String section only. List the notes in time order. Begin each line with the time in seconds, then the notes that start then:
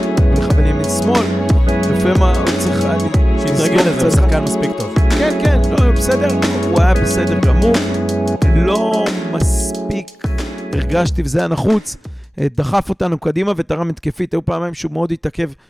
Already playing: A3 E4 F#4 G#4 C#5
0.17 F#3 B3 C#4
3.14 A3 F#4
5.45 F#3 B3 C#4 C#5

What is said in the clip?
ולכוון ימין-שמאל. יפה מה, הוא צריך היה לסגור שיתרגל לזה, הוא קצת. שחקן מספיק טוב. כן, כן, לא, בסדר, הוא היה בסדר גמור, לא מספיק הרגשתי, וזה היה נחוץ, אה, דחף אותנו קדימה ותרם התקפית, היו פעמיים שהוא מאוד התעכב,